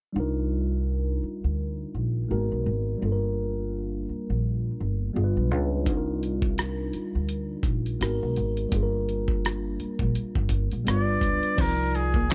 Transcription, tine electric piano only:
0.12 2.24 G3 medium
0.12 2.25 D4 medium
0.12 2.26 D#4 medium
0.18 2.27 F4 medium
0.18 2.28 A#4 medium
2.28 3.00 G#3 medium
2.28 2.37 A#3 soft
2.28 3.01 D#4 medium
2.28 3.02 F#4 soft
2.28 3.02 A#4 medium
2.36 3.04 B3 medium
2.98 5.10 G3 medium
2.98 5.10 A#3 medium
2.98 5.11 D4 medium
3.03 5.12 F4 medium
3.03 3.10 A4 soft
3.12 5.17 A#4 medium
5.13 5.82 G3 medium
5.13 5.86 B3 medium
5.13 5.84 D4 medium
5.13 5.87 F4 medium
5.13 5.24 G#4 medium
5.24 5.91 B4 medium
5.83 7.95 G3 medium
5.83 7.96 D4 medium
5.83 7.97 D#4 medium
5.88 7.98 F4 medium
5.88 5.96 G#4 medium
5.97 8.02 A#4 medium
8.00 8.72 G#3 medium
8.00 8.72 B3 medium
8.00 8.73 D#4 medium
8.00 8.73 F#4 medium
8.04 8.74 A#4 medium
8.69 10.81 G3 medium
8.69 10.82 A#3 medium
8.69 10.83 D4 medium
8.74 10.83 F4 medium
8.74 8.82 G#4 medium
8.83 10.88 A#4 medium
10.85 11.57 G3 medium
10.85 11.58 B3 medium
10.85 11.58 D4 medium
10.85 11.58 F4 medium
10.89 10.95 A#4 medium
10.95 11.62 B4 medium
11.56 12.35 F3 medium
11.56 12.35 D#4 soft
11.56 12.35 D5 medium
11.61 12.35 F4 medium
11.61 11.68 G#4 soft
11.69 12.35 A#4 medium

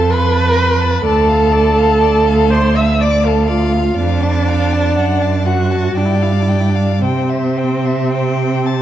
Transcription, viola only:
0.00 0.12 A4 medium
0.11 1.04 B4 medium
1.05 2.52 A4 medium
2.50 2.77 C5 medium
2.76 3.02 E5 medium
3.01 3.27 D5 medium
3.25 3.50 A4 medium
3.49 4.00 F4 medium
3.98 5.47 D4 medium
5.47 5.98 F#4 medium
5.97 6.07 D4 medium
6.05 6.16 E4 medium
6.15 6.24 D4 medium
6.22 6.34 E4 soft
6.32 6.43 D4 soft
6.41 6.53 E4 medium
6.51 6.62 D4 medium
6.60 6.71 E4 soft
6.69 7.04 D4 soft
7.05 8.81 C4 medium

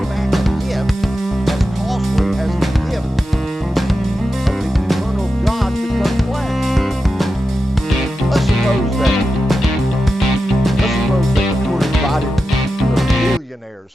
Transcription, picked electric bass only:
0.03 0.17 C2 medium
0.17 0.44 C2 medium
0.46 0.58 D#2 medium
0.59 0.73 C2 medium
0.74 0.87 C2 medium
1.04 1.16 C2 medium
1.31 1.58 C2 medium
1.61 1.87 A#1 medium
1.89 2.16 C2 medium
2.18 2.31 G2 medium
2.33 2.46 C2 medium
2.46 2.73 C2 medium
2.76 2.89 D#2 medium
2.89 3.03 C2 medium
3.03 3.17 C2 medium
3.33 3.46 C2 loud
3.61 3.88 C2 medium
3.90 4.17 A#1 medium
4.18 4.45 C2 medium
4.47 4.60 G2 loud
4.61 4.75 C2 medium
4.75 5.02 F#2 medium
5.04 5.45 C2 medium
5.62 5.75 C2 medium
5.90 6.17 C2 medium
6.19 6.46 A#1 medium
6.48 6.75 C2 medium
6.77 6.90 G2 medium
6.91 7.04 C2 medium
7.05 7.32 F#2 medium
7.35 7.75 C2 medium
7.92 8.05 C2 medium
8.21 8.48 C2 medium
8.49 8.76 A#1 medium
8.78 9.05 C2 medium
9.07 9.20 G2 medium
9.21 9.35 C2 medium
9.35 9.62 C2 medium
9.64 9.78 D#2 medium
9.78 9.92 C2 medium
9.93 10.07 C2 medium
10.22 10.35 C2 medium
10.51 10.78 C2 medium
10.79 11.06 A#1 medium
11.08 11.35 C2 medium
11.37 11.50 G2 medium
11.51 11.65 C2 medium
11.66 11.93 C2 medium
11.95 12.07 D#2 medium
12.08 12.22 C2 medium
12.23 12.37 C2 medium
12.53 12.65 C2 medium
12.80 13.08 C2 medium
13.10 13.37 A#1 medium

